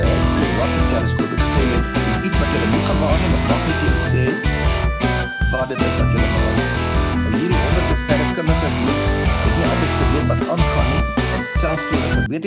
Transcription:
<<
  \new Staff \with { instrumentName = "Transistor combo organ" } { \time 4/4 \key e \minor \tempo 4 = 156 e'8 d'8 <gis' a'>8 e'8 d'8 a'8 e'8 d'8 | <g e'>2. r4 | r4 <dis' e'>8 g'4 a'4 b'8 | d''4 g''8 <fis'' g''>4 r8 <dis'' e''>8 d''8 |
b'8 a'8 g'8 e'8 d'8 b8 a8 g8 | b2 r4 d''8 a'8 | d''8 a'8 e'2 r8 d''8~ | d''4 a'8 <ais' b'>8 d''8 <d' b'>8 r8 <fis'' g''>8 | }
  \new Staff \with { instrumentName = "Overdriven electric guitar" } { \clef bass \time 4/4 \key e \minor <e, b, e>4 <ais, f ais>8 <e, b, e>4 <e, b,>8 r8 <d a d'>8 | <e, b, e>8 r8 <b, fis b>8 r8 <e b e'>8 <e, b, e>8 <g, d g>4 | <e, b, e>4 <ais, f ais>8 <e, b, e>4 <e, b,>8 r8 <d a d'>8 | <e, b, e>8 r8 <b, fis b>8 r4. <e, b, e>8 <e, b,>8 |
<e, b, e>4 <ais, f ais>8 <e, b, e>4 <e, b,>8 r8 <d a d'>8 | <e, b, e>8 r8 <b, fis b>8 r8 <e b e'>8 <e, b, e>8 <g, d g>4 | <e, b, e>4 <ais, f ais>8 <e, b, e>4 <e, b,>8 r8 <d a d'>8 | <e, b, e>8 r8 <b, fis b>8 r4. <e, b, e>8 <e, b,>8 | }
  \new Staff \with { instrumentName = "Picked electric bass" } { \clef bass \time 4/4 \key e \minor e,,4 ais,,8 e,,4 e,,8 r8 d,8 | e,,8 r8 b,,8 r8 e,8 e,,8 g,,4 | e,,4 ais,,8 e,,4 e,,8 r8 d,8 | e,,8 r8 b,,8 r4. e,,8 e,,8 |
e,,4 ais,,8 e,,4 e,,8 r8 d,8 | e,,8 r8 b,,8 r8 e,8 e,,8 g,,4 | e,,4 ais,,8 e,,4 e,,8 r8 d,8 | e,,8 r8 b,,8 r4. e,,8 e,,8 | }
  \new DrumStaff \with { instrumentName = "Drums" } \drummode { \time 4/4 <hho bd>8 bd8 <hho sn>4 <hho bd>4 <hho sn>8 bd8 | <hho bd>8 bd8 <hho sn>4 <hho bd>4 <hho sn>8 bd8 | <cymc bd>8 <bd sn>8 <hho sn>4 <hho bd>4 <hho sn>8 bd8 | <hho bd>8 bd8 <hho sn>4 <hho bd>4 <hho sn>8 bd8 |
<hho bd>8 bd8 <hho sn>4 <hho bd>4 <hho sn>8 bd8 | <hho bd>8 bd8 <hho sn>4 <hho bd>4 <hho sn>8 bd8 | <cymc bd>8 bd8 <hho sn>4 <hho bd>4 <hho sn>8 bd8 | <hho bd>8 bd8 <hho sn>4 <hho bd>4 <hho sn>8 bd8 | }
>>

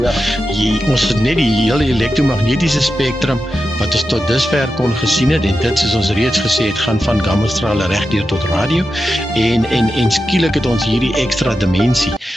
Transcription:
<<
  \new Staff \with { instrumentName = "Synth pluck" } { \time 4/4 \key d \phrygian \tempo 4 = 138 r1 | r1 | r1 | r1 |
r1 | r1 | g''8 r16 g''8 r16 d''8 r16 d''8 r16 f''8 r16 g''16 | }
  \new Staff \with { instrumentName = "Violin section" } { \time 4/4 \key d \phrygian f''4. ees''4. f''4~ | f''8 ees''4. c''2 | ees''4. d''4. ees''4~ | ees''8 f''4. ees''2 |
d''4. c''4. d''4~ | d''8 f''4. g''2 | d''4. c''4. d''4 | }
  \new Staff \with { instrumentName = "Ambient pad" } { \time 4/4 \key d \phrygian << { <c' f' a'>1~ | <c' f' a'>1 | <ees g' c'' g''>1~ | <ees g' c'' g''>1 |
<d f' a' a''>1~ | <d f' a' a''>1 | <g' bes'>1 | } \\ { r1 | r1 | ees'1~ | ees'1 |
d'1~ | d'1~ | d'1 | } >> }
  \new Staff \with { instrumentName = "Synth arpeggio sound" } { \clef bass \time 4/4 \key d \phrygian g16 g16 a16 a16 g'16 g16 d'16 g16 r16 g16 g16 r16 g'16 r16 d'16 g16 | r16 g16 g16 g'16 g'16 g16 r16 g16 g'16 d16 d'16 r16 c'16 g16 c'16 r16 | g16 g16 bes16 a16 g'16 g16 d'16 g16 r16 g16 g16 r16 g'16 r16 d'16 g16 | r16 g16 g16 g'16 g'16 g16 r16 g16 g'16 d16 g16 r16 g'16 g16 g16 r16 |
g16 g16 a16 a16 g'16 g16 d'16 g16 r16 g16 g16 r16 g'16 r16 d'16 g16 | r16 g16 g16 g'16 g'16 g16 r16 g16 g'16 d16 g16 r16 g'16 g16 g16 r16 | g16 g16 bes16 a16 g'16 g16 d'16 g16 r16 g16 g16 r16 g'16 r16 d'16 g16 | }
  \new Staff \with { instrumentName = "Analog synth bass" } { \clef bass \time 4/4 \key d \phrygian f,,1 | f,,1 | ees,1 | ees,1 |
d,1 | d,1 | g,,1 | }
>>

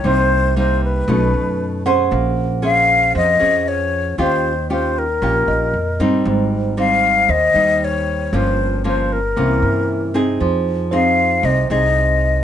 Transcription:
<<
  \new Staff \with { instrumentName = "Tine electric piano" } { \time 4/4 \key f \minor \tempo 4 = 116 r2. r8 fis''8~ | fis''8 r2. r8 | r2 r8 ees''4 r8 | r2 c''4 r4 |
r1 | r4 c''4 r2 | }
  \new Staff \with { instrumentName = "Flute" } { \time 4/4 \key f \minor c''4 c''8 b'2 r8 | r4 f''4 ees''4 des''4 | c''4 c''8 bes'2 r8 | r4 f''4 ees''4 des''4 |
c''4 c''8 bes'2 r8 | r4 f''4 ees''8 ees''4. | }
  \new Staff \with { instrumentName = "Nylon-string guitar" } { \time 4/4 \key f \minor << { <g bes ees'>4 <g bes ees'>4 <a cis' dis'>4. <cis' aes' c''>8~ | <cis' aes' c''>4 <des' aes' c''>4. <des' aes'>4. | <des' f' g'>8 r8 <des' f' g'>8 r8 <des' f' g'>4 r8 <g c' ees'>8~ | <g c' ees'>4 <g c' ees'>4 r8 <g ees'>4. |
<f bes des'>4 <f bes des'>8 r8 <e bes des'>4. <c' ees' aes'>8~ | <c' ees' aes'>4 <c' ees' aes'>4. <c' ees' aes'>4. | } \\ { c2 b,2 | bes2 f2 | ees2 bes,2 | aes,2 ees2 |
g,2 c2 | f2 c2 | } >> }
  \new Staff \with { instrumentName = "Upright bass" } { \clef bass \time 4/4 \key f \minor c,2 b,,8 fis,4. | bes,,2 f,8 f,4. | ees,2 bes,,8 bes,,8 f,8 g,8 | aes,,2 ees,8 ees,4. |
g,,2 c,8 g,4. | f,2 c,8 c,4. | }
>>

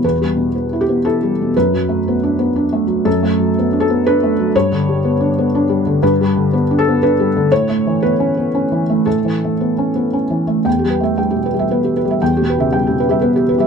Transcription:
<<
  \new Staff \with { instrumentName = "Felt piano" } { \time 3/4 \key e \dorian \tempo 4 = 119 b'4 r8 g'8 a'4 | b'2. | a'4 r8 a'8 b'4 | cis''2. |
b'4 r8 a'8 b'4 | cis''4 b'2 | a'2 r4 | g''16 g'16 b'16 e''16 g''16 g'16 b'16 e''16 b'16 g'16 b'16 e''16 |
g''16 g'16 b'16 e''16 g''16 g'16 b'16 e''16 b'16 g'16 b'16 e''16 | }
  \new Staff \with { instrumentName = "Felt piano" } { \clef bass \time 3/4 \key e \dorian \tuplet 3/2 { <e, b,>8 g8 b,8 b8 e'8 b8 e'8 g8 b,8 } | \tuplet 3/2 { fis,8 fis8 a8 b8 d'8 b8 d'8 a8 fis8 } | \tuplet 3/2 { fis,8 a8 fis8 b8 d'8 b8 d'8 a8 fis8 } | \tuplet 3/2 { g,8 d8 g8 b8 d'8 b8 d'8 g8 d8 } |
\tuplet 3/2 { g,8 g8 d8 b8 d'8 b8 d'8 g8 d8 } | \tuplet 3/2 { a,8 a8 e8 b8 cis'8 b8 cis'8 e8 a8 } | \tuplet 3/2 { a,8 e8 a8 b8 cis'8 b8 cis'8 e8 a8 } | \tuplet 3/2 { e,8 g8 a8 g8 b,8 g8 b4 g8 } |
\tuplet 3/2 { e,8 b,8 cis8 g8 b,8 g8 b4 g8 } | }
>>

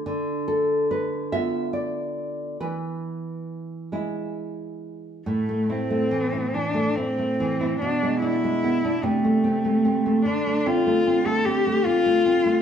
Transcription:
<<
  \new Staff \with { instrumentName = "Cello" } { \time 6/8 \key a \minor \tempo 4. = 47 r2. | r2. | a8 c'4 d'8 c'4 | d'8 e'4 a4. |
d'8 f'8. a'16 g'8 f'4 | }
  \new Staff \with { instrumentName = "Nylon-string guitar" } { \time 6/8 \key a \minor << { r8 a'8 b'8 e''8 d''4 | b'4. r4. | r2. | r2. |
r2. | } \\ { d4. <b f'>4. | e4. <gis e'>4. | a,16 a16 e'16 a16 e16 e'16 e16 a16 e'16 a16 e16 e'16 | b,16 gis16 d'16 gis16 b16 d'16 c16 a16 c'16 a16 c'16 a16 |
d16 a16 c'16 a16 c'16 a16 c'16 a16 c'16 a16 c'16 a16 | } >> }
>>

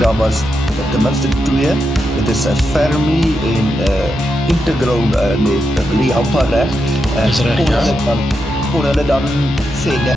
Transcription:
<<
  \new Staff \with { instrumentName = "Lead electric guitar" } { \time 4/4 \key cis \phrygian \tempo 4 = 94 r1 | r1 | r1 | r2. r8 gis''8 | }
  \new Staff \with { instrumentName = "Twelve-string acoustic guitar" } { \time 4/4 \key cis \phrygian eis'8 gis'8 a''8 gis'8 eis'8 eis'8 gis'4 | eis'8 gis'8 a''8 gis'8 eis'8 eis'8 gis'4 | eis'8 gis'8 a''8 gis'8 eis'8 eis'8 gis'4 | eis'8 gis'8 a''8 gis'8 eis'8 eis'8 gis'4 | }
  \new Staff \with { instrumentName = "Clean electric guitar" } { \clef bass \time 4/4 \key cis \phrygian <cis eis gis cis' eis'>1~ | <cis eis gis cis' eis'>1 | <cis eis gis cis' eis'>1~ | <cis eis gis cis' eis'>1 | }
  \new Staff \with { instrumentName = "Distorted electric guitar" } { \clef bass \time 4/4 \key cis \phrygian <cis gis cis'>4 <cis gis cis'>4 <cis gis cis'>8 <gis cis'>8 <cis gis cis'>4 | <cis gis cis'>4 <cis gis cis'>4 <cis gis cis'>8 <gis cis'>8 <cis gis cis'>4 | <cis gis cis'>4 <cis gis cis'>4 <cis gis cis'>8 <gis cis'>8 <cis gis cis'>4 | <cis gis cis'>4 <cis gis cis'>4 <cis gis cis'>8 <gis cis'>8 <cis gis cis'>4 | }
  \new Staff \with { instrumentName = "Picked electric bass" } { \clef bass \time 4/4 \key cis \phrygian cis,8 cis,8 cis,8 cis,8 cis,8 cis,8 cis,8 cis,8 | cis,8 cis,8 cis,8 cis,8 cis,8 cis,8 r8 cis,8 | r8 cis,8 cis,8 cis,8 cis,8 cis,8 cis,8 cis,8 | cis,8 cis,8 r8 cis,8 cis,8 cis,8 cis,8 cis,8 | }
  \new DrumStaff \with { instrumentName = "Drums" } \drummode { \time 4/4 <hh bd>8 hh16 hh16 <hh bd sn>8 hh16 hh16 <hh bd>8 hh16 hh16 <hh bd sn>8 hh8 | <hh bd>8 hh8 <hh bd sn>8 hh8 <hh bd>8 hh8 <hh bd sn>8 hh8 | <hh bd>8 hh16 hh16 <hh bd sn>8 hh16 hh16 <hh bd>8 hh16 hh16 <hh bd sn>8 hh8 | <hh bd>8 hh8 <hh bd sn>8 hh8 <hh bd>8 hh8 <hh bd sn>8 hh8 | }
>>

